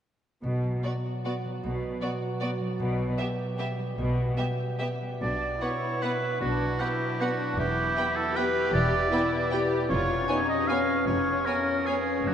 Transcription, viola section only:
0.84 0.92 B3 soft
1.25 1.33 B3 soft
2.02 2.10 B3 soft
2.41 2.49 B3 soft
3.18 3.26 B3 soft
3.59 3.67 B3 soft
4.37 4.45 B3 soft
4.81 4.89 B3 soft
5.21 5.59 D4 soft
5.61 6.40 E4 soft
6.41 6.79 D4 soft
6.80 7.20 E4 soft
7.20 7.58 D4 soft
7.58 8.36 E4 medium
8.36 9.12 G4 medium
9.12 9.52 E4 medium
9.53 9.90 G4 medium
9.91 10.28 F4 medium
10.30 10.69 D#4 soft
10.70 11.07 C#4 soft
11.08 12.24 C#4 soft
12.26 12.34 D4 soft

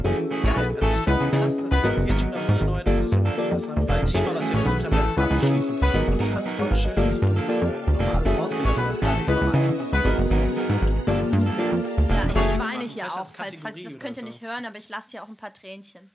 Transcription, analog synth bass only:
0.05 0.14 F#1 loud
0.44 0.52 A1 loud
0.56 0.74 B1 loud
0.82 0.99 A1 medium
1.07 1.16 C#2 loud
1.21 1.29 C#2 loud
1.33 1.50 C#3 loud
1.72 1.80 C#2 medium
1.84 1.93 G#1 loud
1.97 2.06 F#1 loud
2.09 2.27 G#1 loud
2.49 2.57 G#2 loud
2.61 2.79 G#1 loud
2.87 3.04 G1 loud
3.12 3.30 G2 loud
3.51 3.60 F2 medium
3.77 3.85 D2 medium
3.89 3.98 F1 loud
4.03 4.11 E1 loud
4.15 4.24 F#1 loud
4.54 4.62 A1 loud
4.66 4.83 B1 medium
4.92 5.09 A1 loud
5.17 5.26 C#2 loud
5.31 5.39 C#2 loud
5.43 5.60 C#3 loud
5.82 5.90 C#2 medium
5.94 6.03 G#1 loud
6.08 6.16 F#1 loud
6.20 6.37 G#1 loud
6.59 6.67 G#2 loud
6.71 6.89 G#1 loud
6.97 7.14 G1 loud
7.22 7.40 G2 loud
7.62 7.70 F2 medium
7.87 7.96 D2 medium
7.99 8.09 F1 medium
8.13 8.21 E1 medium
8.25 8.35 F#1 loud
8.65 8.73 A1 loud
8.77 8.94 B1 loud
9.02 9.20 A1 loud
9.28 9.37 C#2 loud
9.41 9.50 C#2 loud
9.54 9.71 C#3 loud
9.93 10.01 C#2 medium
10.05 10.14 G#1 loud
10.18 10.27 F#1 loud
10.30 10.48 G#1 loud
10.69 10.78 G#2 loud
10.82 10.99 G#1 loud
11.07 11.25 G1 loud
11.33 11.50 G2 loud
11.72 11.80 F2 medium
11.98 12.06 D2 medium
12.10 12.19 F1 loud
12.23 12.31 E1 loud
12.35 12.59 F#1 loud

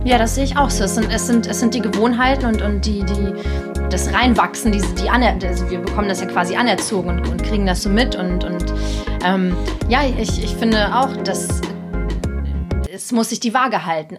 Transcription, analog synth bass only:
0.12 0.50 F1 loud
0.59 0.84 F1 medium
1.02 1.16 G1 loud
2.24 2.49 G#1 medium
2.54 2.93 C#2 loud
3.01 3.26 C2 loud
3.45 3.59 C#2 loud
3.75 4.14 C#2 loud
4.22 4.33 C#2 medium
4.66 4.91 G#1 medium
4.96 5.35 A#1 loud
5.44 5.69 A#1 medium
5.87 6.01 C2 medium
7.09 7.34 C#2 medium
7.39 7.78 G#1 loud
7.86 8.11 G1 medium
8.30 8.44 G#1 medium
8.60 8.99 G#1 loud
9.07 9.18 G#1 medium
9.51 9.76 G1 medium
9.81 10.20 F1 loud
10.29 10.54 F1 loud
10.72 10.86 G1 loud
11.93 12.18 G#1 medium
12.24 12.63 C#2 loud
12.71 12.87 C2 medium

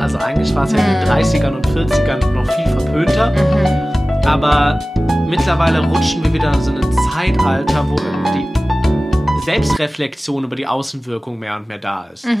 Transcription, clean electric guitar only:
0.00 0.11 F#4 medium
1.22 1.31 F#4 medium
1.35 1.54 D4 medium
1.64 1.83 E4 medium
1.93 2.12 E4 medium
2.22 2.41 F#4 medium
3.52 3.61 F#4 medium
3.66 3.85 D4 medium
3.95 4.14 E4 medium
4.23 4.43 C#4 medium
4.53 4.72 E4 medium
5.84 5.92 E4 medium
5.96 6.15 C#4 medium
6.25 6.44 E4 medium
6.54 6.73 E4 medium
6.82 7.02 F#4 medium
8.14 8.23 F#4 medium
8.26 8.46 D4 medium
8.56 8.75 E4 medium
8.84 9.03 E4 medium
9.13 9.32 F#4 medium

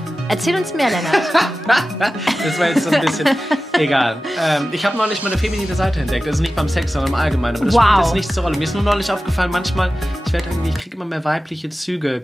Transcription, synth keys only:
0.18 0.27 C#4 medium
0.18 0.27 F#4 medium
0.18 0.27 D#5 loud
0.55 0.89 C#4 medium
0.55 0.89 F#4 medium
0.55 0.89 D#5 medium
0.92 1.06 C#4 medium
0.92 1.06 F#4 medium
0.92 1.06 F#5 loud
1.16 1.38 C#4 medium
1.16 1.38 F#4 medium
1.16 1.38 D#5 medium
1.41 1.50 C#4 medium
1.41 1.50 F#4 medium
1.41 1.50 D#5 medium
1.79 1.92 C#4 medium
1.79 1.92 F#4 medium
1.79 1.92 D#5 medium
2.15 2.24 C#4 medium
2.15 2.24 F#4 medium
2.15 2.24 D#5 medium
2.39 2.48 C#4 medium
2.39 2.48 F#4 medium
2.39 2.48 D#5 loud
2.77 2.90 C#4 medium
2.77 2.90 F#4 medium
2.77 2.90 D#5 medium
3.13 3.22 C#4 medium
3.13 3.22 F#4 medium
3.13 3.22 D#5 medium
3.38 3.47 C#4 loud
3.38 3.47 F#4 medium
3.38 3.47 D#5 loud
3.75 3.85 C#4 medium
3.75 3.85 F#4 medium
3.75 3.85 D#5 medium
3.87 3.96 C#4 loud
3.87 3.96 F#4 medium
3.87 3.96 D#5 loud
4.24 4.34 C#4 medium
4.24 4.34 F#4 medium
4.24 4.34 D#5 medium
4.36 4.45 C#4 loud
4.36 4.45 F#4 medium
4.36 4.45 D#5 loud
4.60 4.70 C#4 loud
4.60 4.70 F#4 medium
4.60 4.70 D#5 loud
4.85 4.94 C#4 loud
4.85 4.94 F#4 medium
4.85 4.94 D#5 loud
5.10 5.19 C#4 loud
5.10 5.19 F#4 medium
5.10 5.19 D#5 loud
5.34 5.44 C#4 medium
5.34 5.44 F#4 medium
5.34 5.44 D#5 loud
5.72 5.85 C#4 medium
5.72 5.85 F#4 medium
5.72 5.85 D#5 medium
6.08 6.17 C#4 medium
6.08 6.17 F#4 medium
6.08 6.17 D#5 loud
6.46 6.79 C#4 medium
6.46 6.79 F#4 medium
6.46 6.79 D#5 medium
6.82 6.96 C#4 loud
6.82 6.96 F#4 medium
6.82 6.96 D#5 loud
7.07 7.21 C#4 medium
7.07 7.21 F#4 medium
7.07 7.21 D#5 medium
7.31 7.40 C#4 medium
7.31 7.40 F#4 medium
7.31 7.40 D#5 loud
7.69 7.82 C#4 medium
7.69 7.82 F#4 medium
7.69 7.82 D#5 medium
8.05 8.14 C#4 medium
8.05 8.14 F#4 medium
8.05 8.14 D#5 loud
8.42 8.76 C#4 medium
8.42 8.76 F#4 medium
8.42 8.76 D#5 medium
8.79 8.93 C#4 medium
8.79 8.93 F#4 medium
8.79 8.93 D#5 loud
9.04 9.18 C#4 medium
9.04 9.18 F#4 medium
9.04 9.18 D#5 medium
9.28 9.37 C#4 medium
9.28 9.37 F#4 medium
9.28 9.37 D#5 loud
9.65 9.79 C#4 medium
9.65 9.79 F#4 medium
9.65 9.79 D#5 loud
10.02 10.11 C#4 medium
10.02 10.11 F#4 medium
10.02 10.11 D#5 loud
10.39 10.73 C#4 medium
10.39 10.73 F#4 medium
10.39 10.73 D#5 medium
10.76 10.80 C#4 loud
10.76 10.80 F#4 medium
10.76 10.80 D#5 loud

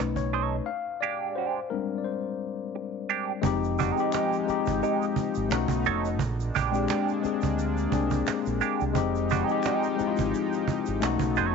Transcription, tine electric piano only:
0.00 0.64 A3 soft
0.00 0.64 C#4 soft
0.00 0.65 D#4 medium
0.00 0.19 B4 medium
0.16 0.69 C#5 medium
0.66 1.02 F5 medium
1.01 1.37 D5 medium
1.35 1.68 C5 medium
1.70 3.39 G3 soft
1.70 3.40 G#3 soft
1.70 3.40 C4 soft
1.70 3.40 D4 medium
1.70 2.00 A#4 medium
1.98 2.05 D5 soft
2.04 2.70 C5 medium
3.42 3.89 G#3 loud
3.42 3.89 C4 medium
3.42 3.90 D#4 loud
3.46 3.91 G4 loud
3.96 4.40 G#3 medium
3.96 4.41 C4 medium
3.96 4.42 D#4 medium
4.00 4.42 G4 loud
4.45 5.50 G#3 medium
4.45 5.50 C4 medium
4.45 5.51 D#4 medium
4.50 5.52 G4 loud
5.49 6.11 A3 medium
5.49 6.11 C#4 medium
5.49 6.12 D#4 medium
5.54 6.13 F#4 loud
6.71 7.16 G#3 medium
6.71 7.17 C4 medium
6.71 7.17 D4 medium
6.76 7.18 G4 medium
7.21 7.83 G#3 medium
7.21 7.84 C4 medium
7.21 7.84 D4 medium
7.26 7.85 G#4 loud
7.90 8.82 G#3 medium
7.90 8.83 C4 medium
7.90 8.84 D4 medium
7.95 8.85 G#4 medium
8.93 9.40 G#3 loud
8.93 9.41 C4 loud
8.93 9.42 D#4 loud
8.98 9.43 G4 loud
9.47 9.92 G#3 medium
9.47 9.93 C4 medium
9.47 9.93 D#4 medium
9.52 9.94 G4 loud
9.96 11.01 G#3 medium
9.96 11.02 C4 medium
9.96 11.02 D#4 medium
10.01 10.07 E4 medium
10.07 11.06 F4 loud
11.00 11.54 A3 medium
11.00 11.54 C#4 medium
11.00 11.54 D#4 medium
11.05 11.54 F#4 loud

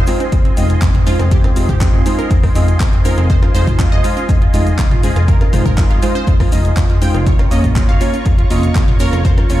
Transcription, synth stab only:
0.08 0.20 G#3 medium
0.08 0.20 D#4 medium
0.08 0.20 F4 medium
0.08 0.20 C5 loud
0.57 0.69 G#3 medium
0.57 0.69 D#4 medium
0.57 0.69 F4 medium
0.57 0.69 D#5 loud
1.07 1.19 G#3 medium
1.07 1.19 D#4 medium
1.07 1.19 F4 medium
1.07 1.19 C5 medium
1.56 2.03 G#3 loud
1.56 2.03 D#4 medium
1.56 2.03 F4 medium
1.56 2.03 C5 loud
2.06 2.18 G#3 loud
2.06 2.18 D#4 medium
2.06 2.18 F4 medium
2.06 2.18 C5 loud
2.55 2.68 G#3 loud
2.55 2.68 D#4 medium
2.55 2.68 F4 medium
2.55 2.68 D#5 loud
3.05 3.17 G#3 medium
3.05 3.17 D#4 medium
3.05 3.17 F4 medium
3.05 3.17 C5 medium
3.55 4.01 G#3 loud
3.55 4.01 D#4 medium
3.55 4.01 F4 medium
3.55 4.01 C5 loud
4.04 4.16 G#3 medium
4.04 4.16 D#4 medium
4.04 4.16 F4 medium
4.04 4.16 C5 loud
4.54 4.66 G#3 loud
4.54 4.66 D#4 medium
4.54 4.66 F4 medium
4.54 4.66 D#5 loud
5.03 5.16 G#3 medium
5.03 5.16 D#4 medium
5.03 5.16 F4 medium
5.03 5.16 C5 medium
5.53 6.00 G#3 medium
5.53 6.00 D#4 medium
5.53 6.00 F4 medium
5.53 6.00 C5 loud
6.03 6.15 G#3 medium
6.03 6.15 D#4 medium
6.03 6.15 F4 medium
6.03 6.15 C5 loud
6.52 6.64 G#3 medium
6.52 6.64 D#4 medium
6.52 6.64 F4 medium
6.52 6.64 D#5 loud
7.02 7.14 G#3 medium
7.02 7.14 D#4 medium
7.02 7.14 F4 medium
7.02 7.14 C5 medium
7.51 7.98 A#3 loud
7.51 7.98 C#4 medium
7.51 7.98 F4 medium
7.51 7.98 C#5 loud
8.01 8.13 A#3 medium
8.01 8.13 C#4 medium
8.01 8.13 F4 medium
8.01 8.13 C#5 loud
8.50 8.63 A#3 loud
8.50 8.63 C#4 medium
8.50 8.63 F4 medium
8.50 8.63 D#5 loud
9.00 9.12 A#3 medium
9.00 9.12 C#4 medium
9.00 9.12 F4 medium
9.00 9.12 C#5 medium
9.50 9.60 A#3 medium
9.50 9.60 C#4 medium
9.50 9.60 F4 medium
9.50 9.60 C#5 loud

